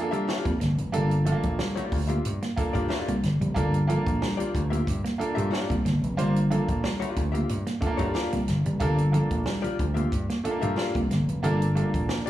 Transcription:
Already playing: upright piano A#3 D4 F4
0.02 upright piano A4
0.11 clean electric guitar G3, hollow-body jazz guitar A#3 F4 G4 E5, closed hi-hat
0.27 hollow-body jazz guitar A#3 F4 G4 D5, muted clean electric guitar stroke, snare
0.45 slap bass F2, clean electric guitar A#3, kick, closed hi-hat
0.60 slap bass G1, clean electric guitar A#3, snare, closed hi-hat
0.78 slap bass F1, closed hi-hat
0.92 slap bass G1, clean electric guitar G3, upright piano A#3 D4 F4 A4, closed hi-hat
1.11 closed hi-hat
1.25 clean electric guitar F3, upright piano A3 D4 F4 A4, closed hi-hat
1.32 upright piano A#3
1.43 slap bass A#1, muted clean electric guitar stroke, kick, closed hi-hat
1.59 clean electric guitar G3, snare
1.76 hollow-body jazz guitar A#3 F4 G4 D5, muted slap bass stroke, muted clean electric guitar stroke, closed hi-hat
1.92 slap bass D2, kick, open hi-hat
2.07 hollow-body jazz guitar A#3 F4 G4 E5, clean electric guitar A#3, closed hi-hat
2.25 slap bass G2, closed hi-hat
2.42 clean electric guitar A#3, snare, closed hi-hat
2.56 upright piano A#3 D4 F4 A4, muted slap bass stroke, muted clean electric guitar stroke, kick, closed hi-hat
2.73 slap bass G2, clean electric guitar G3, hollow-body jazz guitar A#3 F4 G4 D5, kick, closed hi-hat
2.88 hollow-body jazz guitar A#3 F4 G4 D5, snare
3.08 slap bass C2, clean electric guitar A#3, closed hi-hat
3.23 slap bass G1, muted clean electric guitar stroke, snare, closed hi-hat
3.41 slap bass F1, clean electric guitar G3, closed hi-hat
3.54 slap bass G1, clean electric guitar G3, upright piano A#3 D4 F4 A4, kick, closed hi-hat
3.74 closed hi-hat
3.87 clean electric guitar F3, upright piano A#3 D4 F4 A4, closed hi-hat
4.06 slap bass A#1, muted clean electric guitar stroke, kick, closed hi-hat
4.22 clean electric guitar G3, snare
4.37 hollow-body jazz guitar A#3 F4 G4 D5, muted slap bass stroke, muted clean electric guitar stroke, closed hi-hat
4.55 slap bass D2, kick, closed hi-hat
4.70 hollow-body jazz guitar A#3 F4 G4 E5, clean electric guitar A#3, closed hi-hat
4.87 slap bass G2, kick, closed hi-hat
5.05 clean electric guitar A#3, snare, closed hi-hat
5.18 upright piano A#3 D4 F4 A4, muted clean electric guitar stroke, muted slap bass stroke, closed hi-hat
5.35 slap bass G2, clean electric guitar G3, hollow-body jazz guitar A#3 F4 G4 E5, closed hi-hat
5.50 hollow-body jazz guitar A#3 F4 G4 D5, muted clean electric guitar stroke, snare
5.70 slap bass C2, clean electric guitar A#3, kick, closed hi-hat
5.85 slap bass G1, clean electric guitar A#3, snare, closed hi-hat
6.03 slap bass F1, closed hi-hat
6.17 slap bass G1, clean electric guitar G3, upright piano A#3 D4 F4 C5, closed hi-hat
6.36 closed hi-hat
6.50 clean electric guitar F3, upright piano A#3 D4 F4 A4, closed hi-hat
6.68 slap bass A#1, muted clean electric guitar stroke, kick, closed hi-hat
6.84 clean electric guitar G3, snare
7.00 hollow-body jazz guitar A#3 F4 G4 D5, muted slap bass stroke, muted clean electric guitar stroke, closed hi-hat
7.16 slap bass D2, kick, closed hi-hat
7.32 hollow-body jazz guitar A#3 F4 G4 E5, clean electric guitar A#3, closed hi-hat
7.49 slap bass G2, closed hi-hat
7.67 clean electric guitar A#3, snare, closed hi-hat
7.81 upright piano A3 D4 F4 A4, muted clean electric guitar stroke, muted slap bass stroke, kick, closed hi-hat
7.87 upright piano A#3
7.97 slap bass G2, clean electric guitar G3, hollow-body jazz guitar A#3 F4 G4 D5, kick, closed hi-hat
8.14 hollow-body jazz guitar A#3 F4 G4 D5, snare
8.33 slap bass C2, clean electric guitar A#3, closed hi-hat
8.48 slap bass G1, muted clean electric guitar stroke, snare, closed hi-hat
8.66 slap bass F1, clean electric guitar G3, closed hi-hat
8.80 slap bass G1, clean electric guitar G3, upright piano A#3 D4 F4 A4, kick, closed hi-hat
8.98 closed hi-hat
9.12 clean electric guitar F3, upright piano A#3 D4 F4 A4, closed hi-hat
9.31 slap bass A#1, muted clean electric guitar stroke, kick, closed hi-hat
9.46 clean electric guitar G3, snare
9.62 hollow-body jazz guitar A#3 F4 G4 D5, muted clean electric guitar stroke, muted slap bass stroke, closed hi-hat
9.79 slap bass D2, kick, closed hi-hat
9.94 hollow-body jazz guitar A#3 F4 G4 E5, clean electric guitar A#3, closed hi-hat
10.12 slap bass G2, kick, closed hi-hat
10.30 clean electric guitar A#3, snare, closed hi-hat
10.44 upright piano A3 D4 F4 A4, muted slap bass stroke, muted clean electric guitar stroke, closed hi-hat
10.50 upright piano A#3
10.61 slap bass G2, clean electric guitar G3, hollow-body jazz guitar A#3 F4 G4 E5, closed hi-hat
10.76 hollow-body jazz guitar A#3 F4 G4 D5, muted clean electric guitar stroke, snare
10.95 slap bass C2, clean electric guitar A#3, kick, closed hi-hat
11.11 slap bass G1, clean electric guitar A#3, snare, closed hi-hat
11.28 slap bass F1, closed hi-hat
11.43 slap bass G1, clean electric guitar G3, upright piano A#3 D4 F4 A4, closed hi-hat
11.62 closed hi-hat
11.75 clean electric guitar G3, upright piano A3 D4 F4 A4, closed hi-hat
11.82 upright piano A#3
11.94 slap bass A#1, muted clean electric guitar stroke, kick, closed hi-hat
12.09 clean electric guitar A#3, snare
12.26 hollow-body jazz guitar D5

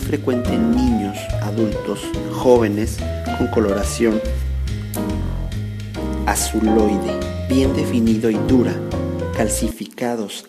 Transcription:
0.02 upright bass G#2, ride
0.33 upright piano D#5
0.44 upright bass F#2, upright piano F#3 A3 C4 D#4, hi-hat pedal, ride
0.49 upright piano F5
0.59 upright bass D#2
0.72 upright bass C2, upright piano G#5, ride
0.87 upright bass G#2, ride
0.91 upright piano F#5
1.17 upright piano E5
1.29 upright bass A2, upright piano D#5, hi-hat pedal, ride
1.57 upright piano C5, snare, ride
1.72 upright bass C#3, upright piano B4, ride
1.99 upright piano E4, muted upright bass stroke
2.13 upright bass B2, upright piano E3 G#3 B3 D#4, hi-hat pedal, ride
2.42 muted upright bass stroke, ride
2.56 upright bass G#2, ride
2.84 kick
2.98 upright bass E2, upright piano E5, snare, hi-hat pedal, ride
3.26 upright piano F5, snare, ride
3.40 upright bass G2
3.54 upright bass F2
3.68 upright bass D2, upright piano D5, ride
3.82 upright bass D2, hi-hat pedal, ride
3.98 snare
4.10 upright piano C5, muted upright bass stroke, snare, ride
4.24 upright bass C2, ride
4.67 upright bass G#1, hi-hat pedal, ride
4.95 upright piano G3 G#3 A#3 D#4, snare, ride
5.09 upright bass F1, ride
5.52 upright bass G#1, hi-hat pedal, ride
5.80 ride
5.94 upright bass C2, upright piano G3 G#3 A#3 D#4, ride
6.37 upright bass C#2, upright piano F5, hi-hat pedal, ride
6.64 upright piano F3 G3 A#3 C#4 G5, ride
6.79 upright bass D#2, ride
7.08 upright piano D#5
7.21 upright bass F2, hi-hat pedal, ride
7.51 upright piano C#5
7.63 upright bass G2, upright piano F3 G3 A#3 C#4, ride
8.06 upright bass A#2, hi-hat pedal, ride
8.33 upright piano G#2 D#3 F3 A#3 C4, ride
8.48 upright bass G#2, ride
8.91 upright bass F2, upright piano D#3 F3 A#3 C4 C#5, hi-hat pedal, ride
9.19 upright piano B4, ride
9.32 upright bass A#1, upright piano C5, ride
9.61 upright piano D#4, ride

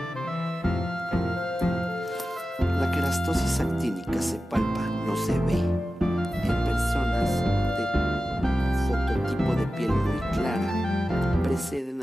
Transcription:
Already playing: cello D3, bandoneon D5
0.14 cello C3, bandoneon C5
0.26 cello E3, bandoneon E5
0.62 upright bass F2, grand piano A2 C3 F3, cello F3, bandoneon F5
1.11 upright bass F2, grand piano A2 C3 F3, cello F3, clarinet A#4
1.36 clarinet C5
1.61 upright bass F2, grand piano A2 C3 F3, cello F3
1.88 clarinet A4
2.11 bandoneon C5
2.26 clarinet A4
2.36 clarinet C5, bandoneon E5
2.59 grand piano F2 C3 F3 A3, upright bass F2, bandoneon F5
2.63 grand piano F4
3.34 upright bass C2, grand piano C2 C3 F3 A3 F4
3.59 upright bass E2, grand piano E2 C3 E3 G3 E4
4.07 upright bass E2, grand piano E2 C3 E3 G3 E4
4.54 upright bass A1, grand piano A1 A2 C3 E3 A3 E4, bandoneon C5
5.04 clarinet A4
5.28 upright bass E1, grand piano E1 E2 C3 E3 A3 E4
5.52 upright bass F2, grand piano F2 D3 F3 A3 F4, clarinet D5
6.00 grand piano F2 D3 F3 A3 F4, upright bass F2, bandoneon D5
6.18 bandoneon F5
6.31 grand piano G1, upright bass G1, bandoneon E5
6.37 grand piano G#1, upright bass G#1
6.42 grand piano A1, upright bass A1
6.47 grand piano A#1 A#2 D3 F3 A#3, upright bass A#1, bandoneon F5
6.51 grand piano F4
6.97 clarinet A#4
7.12 clarinet D5
7.21 grand piano F1 F2 D3 F3 A#3 F4, upright bass F1
7.28 clarinet C5
7.45 grand piano G1 G2 D3 G3 B3 F4, upright bass G1, clarinet D5
7.93 grand piano D2 D3 G3 B3 F4, upright bass D2
8.25 grand piano A1, upright bass A1
8.30 grand piano A#1, upright bass A#1
8.37 grand piano B1, upright bass B1
8.41 upright bass C2, grand piano C2 C3 F3 G3 C4 G4, bandoneon G5
8.93 bandoneon F5
9.08 bandoneon G5
9.14 grand piano G1 G2 F3 G3 C4 G4, upright bass G1
9.24 bandoneon F5
9.39 upright bass C2, grand piano C2 C3 E3 A#3 C4 G4, cello E3, bandoneon E5
9.56 cello D3, bandoneon D5
9.73 cello E3, bandoneon E5
9.88 upright bass G1, grand piano G1 G2 E3 A#3 C4 G4, cello C3, bandoneon C5
10.05 cello D3, bandoneon D5
10.18 upright bass D2, grand piano D2, cello E3, bandoneon E5
10.24 upright bass D#2, grand piano D#2
10.30 upright bass E2, grand piano E2
10.36 upright bass F2, grand piano F2 F3 A3 C4 A4, cello F3, bandoneon F5
10.52 cello G3, bandoneon G5
10.68 cello A3, bandoneon A5
10.84 cello G3, bandoneon G5
11.09 upright bass C2, grand piano C2 C3 F3 A3 C4 A4, cello F3, bandoneon F5
11.33 upright bass E2, grand piano E2 E3 G3 C4 G4

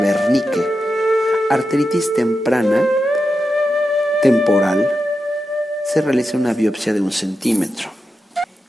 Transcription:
Already playing: singing bowl G4, native american-style wooden flute D5
0.47 native american-style wooden flute C5
0.54 native american-style wooden flute A4
2.62 native american-style wooden flute C5
2.98 native american-style wooden flute D5
8.36 native american-style wooden flute F5

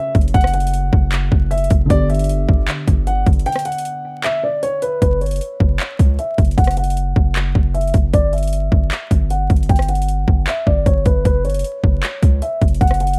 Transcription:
Already playing: felt piano C#3 A3 F#4 C#5, grand piano E5
0.15 808-style bass F#1, kick, closed hi-hat
0.21 closed hi-hat
0.28 closed hi-hat
0.34 808-style bass F#1, grand piano F#5, kick, closed hi-hat
0.41 cross-stick, closed hi-hat
0.47 closed hi-hat
0.53 grand piano F#5, closed hi-hat, open hi-hat
0.60 closed hi-hat
0.67 closed hi-hat
0.74 closed hi-hat
0.93 808-style bass F#1, kick
1.12 clap, closed hi-hat
1.32 808-style bass F#1, kick
1.51 grand piano E5, closed hi-hat
1.58 closed hi-hat
1.64 closed hi-hat
1.70 808-style bass F#1, kick, closed hi-hat
1.86 felt piano D3 B3
1.90 808-style bass G1, felt piano G4, grand piano D5, kick, closed hi-hat
1.95 felt piano D5
2.10 grand piano E5, closed hi-hat
2.14 closed hi-hat
2.19 closed hi-hat
2.24 closed hi-hat
2.29 closed hi-hat
2.49 808-style bass G1, kick
2.68 clap, closed hi-hat
2.88 808-style bass G1, kick, closed hi-hat
3.07 grand piano F#5, closed hi-hat
3.26 808-style bass G1, kick, closed hi-hat
3.33 closed hi-hat
3.39 closed hi-hat
3.46 grand piano G5, closed hi-hat
3.52 cross-stick, closed hi-hat
3.59 closed hi-hat
3.65 grand piano F#5, closed hi-hat, open hi-hat
3.72 closed hi-hat
3.78 closed hi-hat
3.85 closed hi-hat
4.24 grand piano E5, clap, closed hi-hat
4.43 grand piano D5
4.63 grand piano C#5, closed hi-hat
4.82 grand piano B4, closed hi-hat
5.02 808-style bass F#1, grand piano B4, kick, closed hi-hat
5.21 808-style bass G1, grand piano C#5, closed hi-hat
5.26 closed hi-hat
5.31 808-style bass F#1, closed hi-hat
5.36 closed hi-hat
5.41 closed hi-hat
5.60 808-style bass F#1, kick
5.80 clap, closed hi-hat
5.99 808-style bass C#2, kick, closed hi-hat
6.19 grand piano E5, closed hi-hat
6.38 808-style bass F#1, kick, closed hi-hat
6.45 closed hi-hat
6.51 closed hi-hat
6.58 808-style bass F#1, grand piano F#5, kick, closed hi-hat
6.64 cross-stick, closed hi-hat
6.71 closed hi-hat
6.77 closed hi-hat, open hi-hat
6.84 closed hi-hat
6.90 closed hi-hat
6.97 closed hi-hat
7.16 808-style bass F#1, kick
7.36 clap, closed hi-hat
7.55 808-style bass F#1, kick
7.74 grand piano E5, closed hi-hat
7.81 closed hi-hat
7.87 closed hi-hat
7.94 808-style bass F#1, kick, closed hi-hat
8.13 808-style bass G1, grand piano D5, kick, closed hi-hat
8.33 grand piano E5, closed hi-hat
8.38 closed hi-hat
8.43 closed hi-hat
8.48 closed hi-hat
8.53 closed hi-hat
8.72 808-style bass G1, kick
8.91 clap, closed hi-hat
9.11 808-style bass G1, kick, closed hi-hat
9.30 grand piano F#5, closed hi-hat
9.50 808-style bass G1, kick, closed hi-hat
9.56 closed hi-hat
9.63 closed hi-hat
9.69 808-style bass G1, grand piano G5, kick, closed hi-hat
9.76 cross-stick, closed hi-hat
9.82 closed hi-hat
9.88 grand piano F#5, closed hi-hat, open hi-hat
9.95 closed hi-hat
10.02 closed hi-hat
10.08 closed hi-hat
10.28 808-style bass G1, kick
10.47 grand piano E5, clap, closed hi-hat
10.67 808-style bass G1, grand piano D5, kick
10.86 808-style bass G1, grand piano C#5, kick, closed hi-hat
11.05 808-style bass G1, grand piano B4, kick, closed hi-hat
11.25 808-style bass F#1, grand piano B4, kick, closed hi-hat
11.45 808-style bass G1, grand piano C#5, closed hi-hat
11.50 closed hi-hat
11.54 808-style bass F#1, closed hi-hat
11.59 closed hi-hat
11.64 closed hi-hat
11.84 808-style bass F#1, kick
12.03 clap, closed hi-hat
12.23 808-style bass C#2, kick, closed hi-hat
12.42 grand piano E5, closed hi-hat
12.61 808-style bass F#1, kick, closed hi-hat
12.68 closed hi-hat
12.74 closed hi-hat
12.81 808-style bass F#1, grand piano F#5, kick, closed hi-hat
12.87 cross-stick, closed hi-hat
12.94 closed hi-hat
13.00 grand piano F#5, closed hi-hat, open hi-hat
13.07 closed hi-hat
13.13 closed hi-hat

